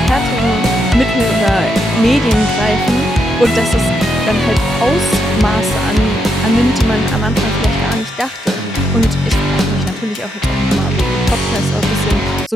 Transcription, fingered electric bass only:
0.08 0.26 F#1 loud
0.37 0.54 F#1 medium
0.65 0.82 B1 medium
0.93 1.10 A1 medium
1.20 1.37 A1 loud
1.48 1.65 A1 loud
1.76 1.93 A1 medium
2.04 2.21 G#1 loud
2.32 2.49 F#1 loud
2.61 2.78 F#1 medium
2.88 3.05 F#1 medium
3.16 3.33 E1 medium
3.45 3.62 E2 loud
3.73 3.90 B1 loud
4.01 4.18 E1 loud
4.30 4.57 E1 medium
4.57 4.74 F#1 loud
4.86 5.03 F#1 medium
5.15 5.40 F#1 loud
5.41 5.58 F#1 medium
5.70 5.87 F#1 loud
5.97 6.14 F#1 medium
6.27 6.43 F#1 medium
6.55 6.71 F#1 medium
6.81 7.07 F#1 loud
7.11 7.36 F#1 medium
7.39 7.63 G1 loud
7.65 7.90 F#1 medium
8.77 9.03 F#1 medium
9.04 9.30 F#1 medium
9.32 9.58 G1 medium
9.62 9.87 F#1 medium
10.44 10.70 C2 medium
10.74 10.99 F#1 medium
11.00 11.26 B1 medium
11.28 11.54 F#1 loud
11.57 11.82 F#1 medium
11.85 12.10 G1 medium
12.11 12.37 F#1 loud

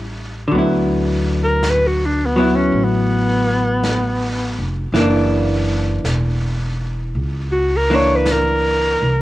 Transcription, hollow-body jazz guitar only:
0.00 0.49 G3 soft
0.00 0.52 C#4 soft
0.00 0.55 E4 soft
0.48 4.92 D3 soft
0.52 2.35 F#3 soft
0.52 2.37 B3 soft
0.58 2.38 E4 soft
2.36 4.93 F#3 soft
2.36 4.95 B3 soft
2.36 4.96 E4 soft
4.94 7.89 E3 soft
4.94 7.90 A#3 soft
4.99 7.92 D4 soft
7.90 9.21 E3 soft
7.90 9.21 A#3 soft
7.90 9.21 D4 soft

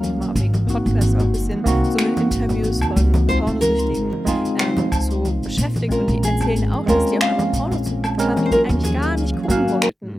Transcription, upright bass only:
0.00 0.21 D#2 medium
0.21 0.33 A#1 medium
0.35 0.81 G#1 medium
0.86 1.33 G#1 medium
1.33 1.48 F#1 medium
1.66 1.81 C2 medium
2.31 2.82 G#1 medium
2.82 2.94 D#2 medium
2.96 3.42 C#2 medium
3.47 3.94 C#2 medium
3.94 4.09 G#1 medium
4.27 4.42 F2 medium
4.92 5.43 C#2 medium
5.43 5.55 G#1 medium
5.57 6.03 A#1 medium
6.08 6.55 A#1 medium
6.55 6.70 G#1 medium
6.88 7.03 D#2 medium
7.53 8.31 A#1 medium
8.69 9.17 D#2 loud
9.17 9.31 C#2 medium
9.49 9.63 G#2 medium

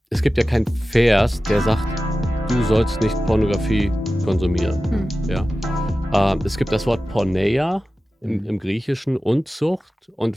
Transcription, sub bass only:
0.15 0.60 D2 medium
0.93 2.95 D1 medium
3.02 3.47 D1 medium
3.54 4.00 A1 loud
4.06 4.24 G2 loud
4.32 4.78 D2 loud
5.10 7.13 D1 medium
7.19 7.65 D1 medium
7.71 8.17 A1 loud
8.23 8.41 G2 loud

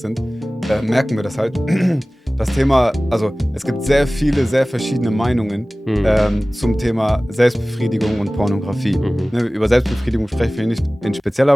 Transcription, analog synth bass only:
0.17 0.65 A#2 loud
0.63 0.80 D2 medium
1.35 1.90 C3 medium
2.27 2.82 C2 loud
2.94 3.10 D2 loud
3.40 3.57 D2 medium
3.86 4.34 D1 loud
4.32 4.49 F2 medium
5.03 5.59 G2 medium
5.95 6.51 G1 medium
6.62 6.79 A#1 loud
7.09 7.26 A#1 medium
7.55 8.02 A#2 loud
8.01 8.18 D2 medium
8.72 9.28 C3 medium
9.65 10.21 C2 loud
10.32 10.49 D2 loud
10.78 10.95 D2 medium

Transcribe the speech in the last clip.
sind, äh, merken wir das halt. Das Thema, also es gibt sehr viele, sehr verschiedene Meinungen Mhm. ähm, zum Thema Selbstbefriedigung und Pornografie. Mhm. Ne, über Selbstbefriedigung sprechen wir nicht in spezieller